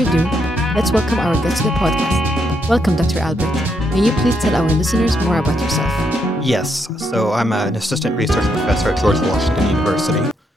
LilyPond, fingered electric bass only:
\new Staff \with { instrumentName = "Fingered electric bass" } { \clef bass \time 4/4 \key cis \dorian \tempo 4 = 116 cis,4 cis,8. cis,8 r16 cis,8 r16 gis,,8 r16 | dis,4 dis,8. dis,8 r16 dis,8 r16 ais,,8 r16 | cis,4 cis,8. cis,8 r16 cis,8 r16 gis,,8 r16 | r1 |
cis,16 cis16 r16 gis,,8 cis,8 r16 cis,8 cis,8 r4 | }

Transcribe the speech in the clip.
ado, let's welcome our guest to the podcast. Welcome, Dr. Albert. May you please tell our listeners more about yourself? Yes, so I'm an assistant research professor at George Washington University.